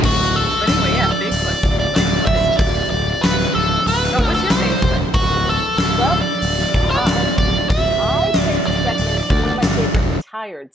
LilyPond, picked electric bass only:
\new Staff \with { instrumentName = "Picked electric bass" } { \clef bass \time 4/4 \key d \mixolydian \tempo 4 = 94 d,,4 d,,4 d,,8 d,,8 d,,8 d,,8 | d,,8 d,,8 d,,8 d,,8 d,,8 d,8 c,8 e,,8 | d,,4 d,,4 d,,8 d,,8 d,,8 d,,8 | d,,8 d,,8 d,,8 d,,8 d,,8 d,8 g,,8 e,,8 | }